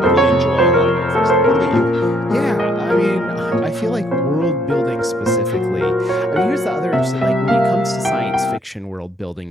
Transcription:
<<
  \new Staff \with { instrumentName = "Upright piano" } { \time 3/4 \key bes \minor \tempo 4 = 106 << { c''16 des''8. c''16 bes'8. a'16 c''16 bes'8~ | bes'4. ees''8 bes'4 | des''4 c''8 c''8 bes'8 bes'8 | c''4 bes'8 des''8 ges''4 |
e''8 e''8 f''4 g''8 g''8 | } \\ { a'4. r4 des'8~ | des'2 r4 | r2. | r2. |
r2. | } >> }
  \new Staff \with { instrumentName = "Upright piano" } { \clef bass \time 3/4 \key bes \minor f,8 c8 f4 a4 | bes,8 f8 aes4 f4 | bes,8 f8 des'4 f'4 | bes,8 ges8 ges'4 ges4 |
c8 g8 bes4 e'4 | }
>>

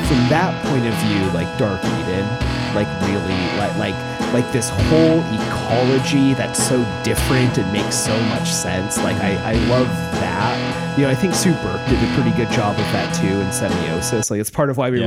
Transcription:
<<
  \new Staff \with { instrumentName = "Transistor combo organ" } { \time 4/4 \key e \major \tempo 4 = 101 <b' e'' gis''>1~ | <b' e'' gis''>1 | <b' e'' gis''>1~ | <b' e'' gis''>1 |
<b' e'' gis''>1~ | <b' e'' gis''>1 | }
  \new Staff \with { instrumentName = "Distorted electric guitar" } { \clef bass \time 4/4 \key e \major <e, b, e>8 r4 <e, b, e>8 r2 | <e, b, e>8 r4 <e, b, e>8 r2 | <e, b, e>8 r4 <e, b, e>8 r2 | <e, b, e>8 r4 <e, b, e>8 r2 |
<e, b, e>8 r4 <e, b, e>8 r2 | <e, b, e>8 r4 <e, b, e>8 r2 | }
  \new Staff \with { instrumentName = "Picked electric bass" } { \clef bass \time 4/4 \key e \major e,,8 e,,8 e,,8 e,,8 e,,8 e,,8 e,,8 e,,8 | e,,8 d,8 e,,8 e,,8 e,,8 e,,8 e,8 e,,8 | e,,8 e,,8 e,,8 e,,8 e,,8 e,,8 e,,8 e,,8 | e,,8 d,8 e,,8 e,,8 e,,8 e,,8 e,8 e,,8 |
e,,8 e,,8 e,,8 e,,8 e,,8 e,,8 e,,8 e,,8 | e,,8 d,8 e,,8 e,,8 e,,8 e,,8 e,8 e,,8 | }
  \new DrumStaff \with { instrumentName = "Drums" } \drummode { \time 4/4 <cymc bd>4 <hho sn>4 hho4 <hho sn>4 | <hho bd>4 <hho sn>4 hho4 <hho sn>4 | <hho bd>4 <hho sn>4 hho4 <hho sn>4 | <hho bd>4 <hho sn>4 hho4 <hho sn>4 |
<hho bd>4 <hho sn>4 hho4 <hho sn>4 | <hho bd>4 <hho sn>4 hho4 <hho sn>4 | }
>>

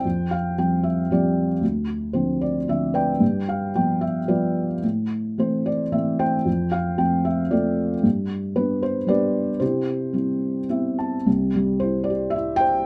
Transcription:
<<
  \new Staff \with { instrumentName = "Felt piano" } { \time 3/4 \key c \major \tempo 4 = 112 << { g''8 f''8 g''8 e''8 d''8. r16 | r4 c''8 d''8 e''8 g''8~ | g''8 f''8 g''8 e''8 d''8. r16 | r4 c''8 d''8 e''8 g''8~ |
g''8 f''8 g''8 e''8 d''8. r16 | r4 b'8 c''8 d''4 | c''2 e''8 a''8 | r4 c''8 d''8 e''8 g''8 | } \\ { c''4 r4 <f' g'>4 | r2 r8 <b' d''>8~ | <b' d''>4 r4 <f' b'>4 | r2 r8 c''8~ |
c''4 r4 <f' a'>4 | r2 <g' b'>4 | <e' g'>2 r4 | r2 r8 c''8 | } >> }
  \new Staff \with { instrumentName = "Felt piano" } { \clef bass \time 3/4 \key c \major f,4 <f g c'>4 <f g c'>4 | d,4 <d f c'>4 <d f c'>4 | g,4 <f g b>4 <f g b>4 | a,4 <e a c'>4 <e a c'>4 |
f,4 <f a c'>4 <f a c'>4 | g,4 <g b d'>4 <g b d'>4 | c4 <g c' e'>4 <b c' e'>4 | <c, c>8 g8 e'8 g'8 e'4 | }
>>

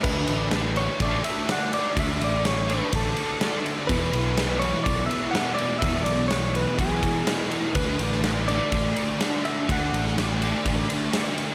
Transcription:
<<
  \new Staff \with { instrumentName = "Clean electric guitar" } { \time 4/4 \key e \mixolydian \tempo 4 = 124 b'4. cis''8 d''8 e''8 fis''8 d''8 | e''8 d''8 cis''8 b'8 a'4. r8 | b'4. cis''8 d''8 e''8 fis''8 d''8 | e''8 d''8 cis''8 b'8 gis'4. r8 |
b'4 r8 d''2 e''8 | fis''4 r2. | }
  \new Staff \with { instrumentName = "Distorted electric guitar" } { \clef bass \time 4/4 \key e \mixolydian <d a d'>4 <d a d'>8 <a d'>8 <d a d'>4 <d a d'>4 | <d a d'>4 <d a d'>8 <a d'>8 <d a d'>4 <d a d'>4 | <e, b, e>4 <e, b, e>8 <b, e>8 <e, b, e>4 <e, b, e>4 | <e, b, e>4 <e, b, e>8 <b, e>8 <e, b, e>4 <e, b, e>4 |
<d a d'>4 <d a d'>8 <a d'>8 <d a d'>4 <d a d'>4 | <d a d'>4 <d a d'>8 <a d'>8 <d a d'>4 <d a d'>4 | }
  \new Staff \with { instrumentName = "Fingered electric bass" } { \clef bass \time 4/4 \key e \mixolydian d,8 a,,4. a,,8 r4. | d,8 a,,4. a,,8 r4. | e,8 b,,4. b,,8 r4. | e,8 b,,4. b,,8 r4. |
d,8 a,,4. a,,8 r4. | d,8 a,,4. a,,8 r4. | }
  \new DrumStaff \with { instrumentName = "Drums" } \drummode { \time 4/4 <cymc bd>8 cymr8 <cymr sn>8 cymr8 <bd cymr>8 cymr8 <cymr sn>8 cymr8 | <bd cymr>8 cymr8 <cymr sn>8 cymr8 <bd cymr>8 cymr8 <cymr sn>8 cymr8 | <bd cymr>8 cymr8 <cymr sn>8 cymr8 <bd cymr>8 cymr8 <cymr sn>8 cymr8 | <bd cymr>8 cymr8 <cymr sn>8 cymr8 <bd cymr>8 <bd cymr>8 <cymr sn>8 cymr8 |
<bd cymr>8 cymr16 sn16 <cymr sn>8 cymr8 <bd cymr>8 cymr8 <cymr sn>8 cymr8 | <bd cymr>8 cymr16 sn16 <cymr sn>8 cymr8 <bd cymr>8 cymr8 <cymr sn>8 cymr8 | }
>>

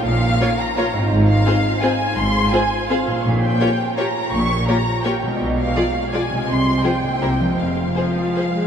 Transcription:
<<
  \new Staff \with { instrumentName = "Violin section" } { \time 3/4 \key f \minor \tempo 4 = 166 f''4. bes''4. | r8 f''4. aes''4 | c'''4 aes''4 f''4 | r8 g''4. bes''4 |
des'''4 bes''4 g''4 | r8 f''4. gis''4 | c'''4 g''2 | f''2. | }
  \new Staff \with { instrumentName = "Violin section" } { \time 3/4 \key f \minor r4 <f' des''>4 <f' des''>4 | r4 <aes' c''>4 <aes' c''>4 | r4 <aes' c''>4 <aes' c''>4 | r4 <g' des''>4 <g' des''>4 |
r4 <g' des''>4 <g' des''>4 | r4 <gis' d''>4 <gis' d''>4 | r4 <aes' c''>4 <bes' c''>4 | r4 <aes' c''>4 <aes' c''>4 | }
  \new Staff \with { instrumentName = "Harp" } { \time 3/4 \key f \minor <bes, des' f' bes'>2. | <aes, c' f' c''>2.~ | <aes, c' f' c''>2. | <bes, bes f' des''>2.~ |
<bes, bes f' des''>2. | <b, gis f' d''>2. | <c aes f' c''>2 <c bes e' c''>4 | <f aes f' c''>2. | }
  \new Staff \with { instrumentName = "Viola section" } { \time 3/4 \key f \minor r4 <bes f'>4 <bes f'>4 | r4 <c' f'>4 <c' f'>4 | r4 <c' f'>4 <c' f'>4 | r4 <bes f'>4 <bes f'>4 |
r4 <bes f'>4 <bes f'>4 | r4 <f f'>4 <f f'>4 | r4 <f f'>4 <g e'>4 | r4 f4. aes8 | }
  \new Staff \with { instrumentName = "Cello section" } { \clef bass \time 3/4 \key f \minor bes,4 r2 | aes,4 r2 | aes,4 r2 | bes,4 r2 |
bes,4 r2 | b,4 r2 | c4 r4 c4 | f,4 r2 | }
  \new Staff \with { instrumentName = "Double bass section" } { \clef bass \time 3/4 \key f \minor bes,,4 r2 | aes,,4 r2 | aes,,4 r2 | bes,,4 r2 |
bes,,4 r2 | b,,4 r2 | c,4 r4 c,4 | f,,4 r2 | }
>>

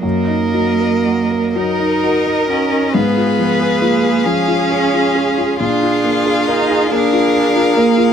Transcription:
<<
  \new Staff \with { instrumentName = "Violin" } { \time 6/8 \key ees \minor \tempo 4. = 45 ees''4. ees''4. | f''2. | f''4. f''4. | }
  \new Staff \with { instrumentName = "Violin" } { \time 6/8 \key ees \minor r4. bes'4. | ces''4. aes'4. | f'4. bes'4. | }
  \new Staff \with { instrumentName = "Viola" } { \time 6/8 \key ees \minor bes'4. bes'4. | aes'2. | aes'4. aes'4. | }
  \new Staff \with { instrumentName = "Grand piano" } { \time 6/8 \key ees \minor ges,16 ees'16 ges16 bes'16 ges'16 bes'16 ges16 ees'16 ges'16 ees'16 ges'16 ees'16 | aes,16 f'16 f16 aes'16 f'16 aes'16 f16 f'16 aes'16 f'16 aes'16 f'16 | bes,16 f'16 bes16 aes'16 bes'16 aes'16 bes16 f'16 bes'16 f'16 bes'16 f'16 | }
  \new Staff \with { instrumentName = "Cello" } { \time 6/8 \key ees \minor bes4. ees'4 des'8 | ces'4 bes8 des'4. | d'4 ees'8 d'4 bes8 | }
>>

